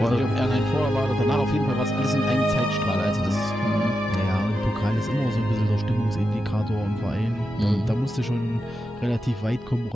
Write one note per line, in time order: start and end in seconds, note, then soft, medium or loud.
0.00 0.10 E2 medium
0.00 0.11 B2 medium
0.00 0.27 G#3 medium
0.00 0.46 G#4 medium
0.00 0.10 B4 medium
0.00 0.11 B5 medium
0.06 3.29 G#1 medium
0.06 3.29 G#2 medium
0.06 1.67 G#2 medium
0.06 3.31 G#2 medium
0.06 0.88 C4 loud
0.06 3.32 C4 medium
0.06 1.67 G#4 loud
0.06 3.29 G#4 medium
0.06 1.70 G#5 loud
0.06 0.46 G#5 medium
0.28 1.91 G#3 medium
0.47 0.84 G#3 medium
0.47 0.86 G#4 medium
0.47 0.84 C5 medium
0.47 0.87 A#5 medium
0.67 1.49 C5 medium
0.87 1.73 D#4 medium
0.87 1.26 G#4 medium
0.87 1.26 C5 medium
0.87 1.69 G#5 medium
1.08 2.71 C6 medium
1.29 1.67 G#3 medium
1.29 2.10 G#4 medium
1.29 1.68 C5 medium
1.51 2.30 C5 medium
1.71 2.36 D#3 medium
1.71 4.94 D#3 medium
1.71 2.25 C4 medium
1.71 3.33 D#5 loud
1.71 2.50 G#5 medium
1.71 3.33 D#6 loud
1.92 3.51 G#3 soft
2.11 2.48 G#3 medium
2.11 2.51 G#4 medium
2.11 2.48 C5 medium
2.31 3.12 C5 medium
2.52 2.95 A#3 medium
2.52 2.88 G#4 medium
2.52 2.88 C5 medium
2.52 3.33 A#5 medium
2.72 4.33 C6 medium
2.93 3.29 G#3 medium
2.93 3.33 C4 medium
2.93 3.73 G#4 medium
2.93 3.29 C5 medium
3.13 3.92 C5 medium
3.32 6.53 G#1 medium
3.32 6.60 G#2 medium
3.32 6.53 G#2 medium
3.32 4.91 G#2 medium
3.32 6.41 C4 medium
3.32 4.17 F4 loud
3.32 6.40 G#4 medium
3.32 4.52 D5 loud
3.32 3.72 G#5 medium
3.32 4.52 D6 loud
3.53 5.14 G#3 medium
3.74 4.10 G#3 medium
3.74 4.14 G#4 medium
3.74 4.10 C5 medium
3.74 4.14 G#5 medium
4.14 4.57 D#4 medium
4.14 4.50 G#4 soft
4.14 4.51 C5 medium
4.14 5.75 A#5 medium
4.34 5.95 C6 medium
4.52 4.91 G#3 soft
4.52 5.78 F4 medium
4.52 5.35 G#4 medium
4.52 6.13 C5 loud
4.52 4.91 C5 medium
4.52 6.15 C6 medium
4.75 5.54 C5 medium
4.94 6.61 D#3 medium
4.94 5.35 G#3 soft
5.15 6.76 G#3 soft
5.36 5.72 G#3 soft
5.36 5.74 G#4 medium
5.36 5.72 C5 soft
5.56 6.35 C5 medium
5.75 6.18 D#4 medium
5.75 6.15 G#4 medium
5.75 6.13 G#4 soft
5.75 6.13 C5 medium
5.75 6.57 G#5 medium
5.96 6.60 C6 medium
6.16 6.53 G#3 soft
6.16 6.57 C4 medium
6.16 9.92 G#4 medium
6.16 6.53 C5 soft
6.37 6.60 C5 medium
6.55 9.88 E1 medium
6.55 9.89 E2 medium
6.55 8.17 E2 medium
6.55 9.86 B2 medium
6.55 7.00 C#4 medium
6.55 7.75 E4 medium
6.55 9.86 G#4 medium
6.55 7.75 E5 medium
6.55 7.37 G#5 medium
6.77 8.40 G#3 soft
6.98 7.35 G#3 soft
6.98 7.40 B3 medium
6.98 7.35 E5 soft
7.18 7.99 E5 soft
7.38 7.81 C#4 medium
7.38 7.75 G#4 soft
7.38 7.76 E5 soft
7.38 7.78 B5 medium
7.59 9.25 E6 soft
7.78 8.17 G#3 soft
7.78 8.22 B3 medium
7.78 8.21 G#4 medium
7.78 8.17 E5 soft
7.78 8.20 G#5 medium
7.78 8.20 B5 medium
8.01 8.82 E5 soft
8.20 8.87 B2 soft
8.20 9.92 B2 soft
8.20 8.64 A#3 medium
8.20 9.04 A#4 medium
8.20 8.62 A#5 soft
8.20 9.04 A#5 medium
8.41 9.92 G#3 soft
8.62 9.05 G#3 soft
8.62 9.00 G#3 soft
8.62 9.00 E5 soft
8.62 9.03 G#5 soft
8.83 9.67 E5 soft
9.03 9.60 B3 soft
9.03 9.42 G#4 soft
9.03 9.90 G#4 medium
9.03 9.42 E5 soft
9.03 9.89 G#5 medium
9.03 9.45 B5 soft
9.26 9.92 E6 soft
9.46 9.85 G#3 soft
9.46 9.86 E5 soft
9.46 9.89 B5 soft
9.68 9.92 E5 soft
9.88 9.92 E2 soft
9.88 9.92 E5 soft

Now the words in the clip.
weiß nicht, ob Ernheim vorher war oder danach. Auf jeden Fall war das alles in einem Zeitstrahl. Also das, hm, Ja, und Pokal ist immer so ein bisschen der Stimmungsindikator im Verein. Da, Mhm. da musst du schon relativ weit kommen, auch